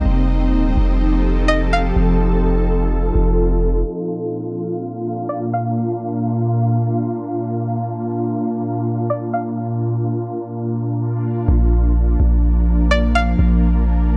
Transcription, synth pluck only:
1.48 1.71 D#5 medium
1.73 1.95 F5 medium
5.29 5.52 D5 medium
5.53 5.76 F5 medium
9.10 9.33 D5 medium
9.33 9.56 F5 medium
12.91 13.14 D5 medium
13.15 13.38 F5 medium

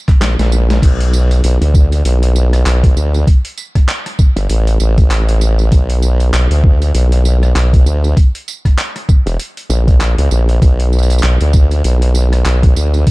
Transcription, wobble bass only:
0.21 0.36 A#1 loud
0.39 0.80 A#1 loud
0.82 1.42 B1 loud
1.44 1.59 B1 medium
1.61 2.03 D2 loud
2.05 2.64 B1 medium
2.66 2.94 B1 loud
2.96 3.25 D2 loud
4.36 4.47 G1 loud
4.49 4.78 A1 loud
4.80 5.70 A1 loud
5.72 6.31 B1 loud
6.33 6.48 B1 loud
6.51 6.92 D2 loud
6.94 7.54 B1 loud
7.55 7.84 B1 loud
7.86 8.15 D2 loud
9.26 9.37 E1 loud
9.70 10.15 A#1 loud
10.18 10.29 C#2 loud
10.31 10.60 A#1 loud
10.62 11.21 B1 loud
11.23 11.38 B1 loud
11.41 11.82 D2 loud
11.84 12.44 B1 loud
12.45 12.74 B1 loud
12.76 13.05 D2 loud

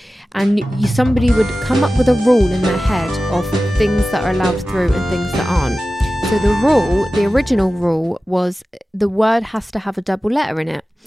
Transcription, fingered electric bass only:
1.28 1.54 G1 medium
1.62 1.71 G1 medium
1.74 1.91 G2 loud
1.96 2.13 D2 medium
2.30 muted fingered electric bass stroke soft
2.41 2.58 G1 medium
2.64 2.81 F1 medium
2.85 3.03 F#1 medium
3.09 3.34 G1 medium
3.42 3.51 G1 medium
3.53 3.76 G2 loud
3.76 3.93 D2 medium
4.10 muted fingered electric bass stroke soft
4.21 4.38 G1 medium
4.43 4.60 D#1 loud
4.66 4.83 E1 medium
4.88 5.14 F1 loud
5.22 5.35 F1 medium
5.34 5.51 F2 medium
5.56 5.73 C2 medium
5.90 muted fingered electric bass stroke soft
6.01 6.18 F1 medium
6.23 6.40 D#1 medium
6.46 6.63 E1 medium
6.68 6.94 F1 medium
7.03 7.15 F1 medium
7.13 7.31 F2 loud
7.36 7.53 C2 medium
7.69 muted fingered electric bass stroke soft
7.81 7.98 F1 medium
8.03 8.21 D#1 medium
8.27 8.44 E1 medium

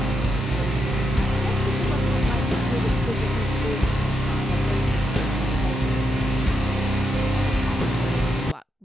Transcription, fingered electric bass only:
0.00 0.39 G#1 loud
0.51 0.83 A#1 loud
0.91 1.12 G#1 medium
1.17 1.71 C1 medium
1.83 2.15 G1 loud
2.23 2.45 D#1 medium
2.50 3.04 A#1 loud
3.16 3.70 C1 loud
3.82 4.36 C1 loud
4.48 5.02 G1 medium
5.15 5.69 G#1 loud
5.81 6.13 A#1 loud
6.20 6.42 G#1 loud
6.47 7.01 C1 medium
7.14 7.46 G1 loud
7.53 7.75 D#1 medium
7.79 8.33 A#1 loud
8.46 8.52 C1 loud

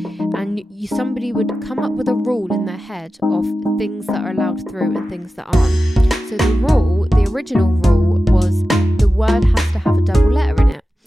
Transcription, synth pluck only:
0.19 0.32 F3 medium
0.19 0.32 G#3 medium
0.19 0.32 D#4 medium
0.91 1.31 G#3 medium
0.91 1.31 C#4 medium
0.91 1.31 D#4 loud
1.34 1.74 G#3 medium
1.34 1.75 C#4 medium
1.34 1.75 D#4 medium
1.78 2.04 G#3 medium
1.78 2.05 C#4 medium
1.78 2.05 D#4 medium
2.07 2.47 G#3 medium
2.07 2.47 C#4 medium
2.07 2.47 D#4 loud
2.50 2.63 G#3 medium
2.50 2.63 C#4 medium
2.50 2.63 D#4 medium
3.22 3.62 G#3 medium
3.22 3.62 C4 medium
3.22 3.62 D#4 loud
3.65 4.05 G#3 medium
3.65 4.05 C4 medium
3.65 4.06 D#4 medium
4.09 4.35 G#3 medium
4.09 4.35 C4 medium
4.09 4.36 D#4 medium
4.37 4.50 G#3 medium
4.37 4.50 C4 medium
4.37 4.51 D#4 loud
4.81 4.94 G#3 medium
4.81 4.94 C4 medium
4.81 4.94 D#4 medium
5.53 5.93 A#3 loud
5.53 5.93 D#4 medium
5.53 5.93 F#4 loud
5.96 6.36 A#3 medium
5.96 6.36 D#4 medium
5.96 6.36 F#4 medium
6.39 6.66 A#3 medium
6.39 6.66 D#4 medium
6.39 6.66 F#4 medium
6.68 6.81 A#3 loud
6.68 6.81 D#4 medium
6.68 6.81 F#4 loud
7.12 7.24 A#3 medium
7.12 7.25 D#4 medium
7.12 7.25 F#4 medium
7.55 7.68 A#3 medium
7.55 7.68 D#4 medium
7.55 7.68 F#4 medium
7.84 8.24 G#3 loud
7.84 8.24 D#4 medium
7.84 8.24 F4 loud
8.27 8.67 G#3 medium
8.27 8.67 D#4 medium
8.27 8.67 F4 medium
8.70 8.97 G#3 medium
8.70 8.97 D#4 medium
8.70 8.97 F4 medium
9.28 9.41 G#3 medium
9.28 9.41 D#4 medium
9.28 9.41 F4 medium
9.85 9.98 G#3 medium
9.85 9.99 D#4 medium
9.85 9.99 F4 medium
10.14 10.54 C#4 loud
10.14 10.54 D#4 medium
10.14 10.55 G#4 loud
10.58 10.72 C#4 medium
10.58 10.72 D#4 medium
10.58 10.72 G#4 medium

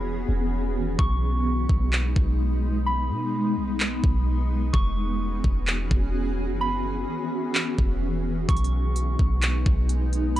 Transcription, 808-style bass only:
0.00 0.25 E1 loud
0.29 0.96 E1 loud
0.99 1.66 B1 loud
1.69 2.14 B1 medium
2.16 3.11 B1 loud
3.10 3.58 B2 loud
3.57 4.01 B1 medium
4.04 4.71 B1 loud
4.74 5.41 E1 loud
5.44 5.89 E1 loud
5.91 6.51 E1 loud
6.49 7.05 F#1 loud
7.78 8.46 E1 loud
8.49 9.16 B1 loud
9.19 9.64 B1 loud
9.66 10.40 B1 loud

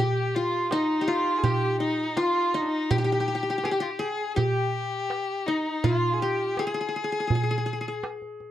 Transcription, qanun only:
0.00 1.01 G4 medium
0.36 1.07 F4 medium
0.72 1.80 D#4 medium
1.01 1.43 G4 medium
1.08 2.17 F4 medium
1.44 2.69 G4 medium
1.80 2.54 D#4 medium
2.17 3.51 F4 medium
2.54 3.98 D#4 medium
2.91 2.98 G4 medium
2.98 3.04 G4 medium
3.04 3.12 G4 medium
3.12 3.20 G4 medium
3.20 3.27 G4 medium
3.28 3.34 G4 soft
3.35 3.42 G4 medium
3.43 3.50 G4 soft
3.50 3.58 G4 medium
3.58 3.65 G4 soft
3.65 3.71 G4 medium
3.71 3.80 G4 medium
3.80 4.05 G4 medium
3.99 4.42 G#4 medium
4.36 5.62 G4 medium
5.48 6.92 D#4 medium
5.84 7.18 F4 medium
6.22 6.65 G4 medium
6.59 6.66 G#4 medium
6.67 6.74 G#4 medium
6.74 6.80 G#4 medium
6.81 6.88 G#4 soft
6.89 6.96 G#4 soft
6.96 7.04 G#4 soft
7.04 7.12 G#4 soft
7.12 7.20 G#4 soft
7.20 7.27 G#4 soft
7.27 7.35 G#4 soft
7.35 7.43 G#4 medium
7.43 7.50 G#4 soft
7.51 7.57 G#4 medium
7.58 7.65 G#4 soft
7.66 7.72 G#4 soft
7.73 7.80 G#4 soft
7.81 7.88 G#4 soft
7.88 8.51 G#4 soft

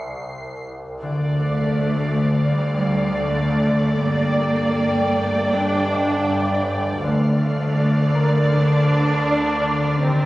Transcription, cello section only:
1.40 2.49 A3 soft
2.53 3.28 G3 soft
3.28 4.03 A3 soft
4.03 5.50 A#3 soft
5.53 6.66 D4 soft
7.03 8.49 A3 medium
8.54 10.03 D4 medium
10.03 10.25 C4 medium

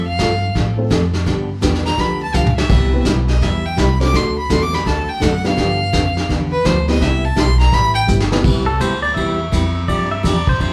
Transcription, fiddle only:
0.07 0.52 F5 medium
1.86 2.02 A#5 loud
2.00 2.22 B5 loud
2.23 2.37 A5 loud
2.36 2.56 F5 medium
2.57 3.02 E5 medium
3.29 3.45 D#5 medium
3.44 3.68 E5 medium
3.66 3.81 G5 loud
3.80 4.01 B5 medium
4.02 4.18 D6 loud
4.16 4.38 C6 medium
4.39 4.54 B5 loud
4.53 4.64 C6 loud
4.63 4.76 D6 loud
4.74 4.88 B5 loud
4.87 5.11 A5 medium
5.09 5.24 G5 loud
5.23 5.47 F#5 medium
5.46 6.30 F5 loud
6.52 6.68 B4 loud
6.66 6.89 C5 medium
6.90 7.04 D#5 loud
7.03 7.27 E5 medium
7.25 7.41 A5 loud
7.40 7.59 C6 loud
7.60 7.75 A#5 loud
7.74 7.94 B5 loud
7.95 8.03 G5 loud

